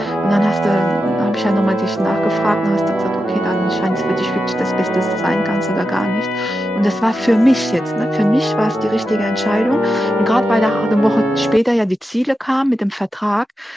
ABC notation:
X:1
M:3/4
L:1/8
Q:1/4=94
K:Ephr
V:1 name="Trumpet"
^G B B d c c | e3 z ^f2 | B6 | B3 ^F E2 |
^F2 ^G A B2 | [K:Gdor] B2 d2 ^c2 |]
V:2 name="Trumpet"
E4 E2 | G2 E2 ^F2 | ^F2 ^D2 E2 | ^D2 B,4 |
^D ^F F2 E E | [K:Gdor] D2 B2 A2 |]
V:3 name="Trombone" clef=bass
z6 | E,3 B,, A,,2 | B,,3 ^F, E,2 | z6 |
z6 | [K:Gdor] G,3 D, ^C,2 |]
V:4 name="Euphonium" clef=bass
E,,3 B,, A,,2 | G,, A,, G,,2 ^F,, E,, | ^D,, ^F,, F,, A,, G,, G,, | B,, B,, ^F,,2 G,, B,, |
^D,3 A,, G,,2 | [K:Gdor] B,, A,, G,, G,, A,, E,, |]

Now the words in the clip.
Und dann hast du, habe ich ja nochmal dich nachgefragt und hast du gesagt, okay, dann scheint es für dich wirklich das Beste zu sein kannst oder gar nicht. Und das war für mich jetzt, ne? für mich war es die richtige Entscheidung. Und gerade weil nach einer Woche später ja die Ziele kamen mit dem Vertrag